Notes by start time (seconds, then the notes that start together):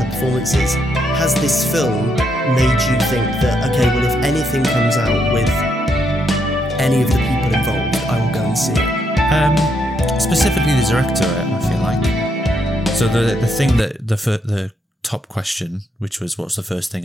Already playing: G1 E3 G3 A3 C4 E4 A4 A5
0.12 B3
0.51 C2 C3 E3 G3 G4 A4, kick, closed hi-hat
0.55 G3 C4 E4
0.60 A4
0.95 E4 G4 D5
1.20 B5
1.36 E4, snare, closed hi-hat, tambourine
1.45 C6
1.77 F#4
2.15 G3 C4 E4, kick, closed hi-hat
2.20 E4 A4 C5
2.57 A1 D4 E4 A4, kick
2.61 G3 C4 E5
3.00 C4 G5, snare, closed hi-hat, tambourine
3.41 A1 B3, kick
3.79 B1 D3 B3 D4 F#4, kick, closed hi-hat
3.84 F#4 F#5
3.89 A4
4.23 D4
4.64 D4 E5, snare, closed hi-hat, tambourine
5.05 G1 F#4 D5
5.45 B3 D4 E4, kick, closed hi-hat
5.49 F#4 A4 E5
5.86 F#1 D4 F#4 A4, kick
5.92 D4
6.29 C4 D5, snare, closed hi-hat, tambourine
6.70 B3
7.08 C2 C3 E3 G3 E4 G4, kick, closed hi-hat
7.12 G3 C4 E4
7.18 A4
7.52 E4 G5
7.93 E4 D5, snare, closed hi-hat, tambourine
8.19 A5
8.35 F#4
8.44 B5
8.74 G3 C4 E4 E5, kick, closed hi-hat
8.78 E4 A4
9.15 B1 D4 E4 A4 A5, kick
9.19 G3 C4
9.57 C4, snare, closed hi-hat, tambourine
9.99 B1 B3 E5, kick
10.24 G5
10.37 C2 C3 E3 G4 G5, kick, closed hi-hat
10.41 G3 C4 E4
10.46 A4 A5
10.81 E4
11.22 E4, snare, closed hi-hat, tambourine
11.63 A1 F#4
12.02 G3 C4 E4, kick, closed hi-hat
12.06 E4 A4
12.43 G1 D4 E4 A4, kick
12.47 G3 C4
12.86 C4, snare, closed hi-hat, tambourine
13.28 B3 A4
13.65 C2 C3 E3 G4, kick, closed hi-hat
13.70 G3 C4 E4
13.75 A4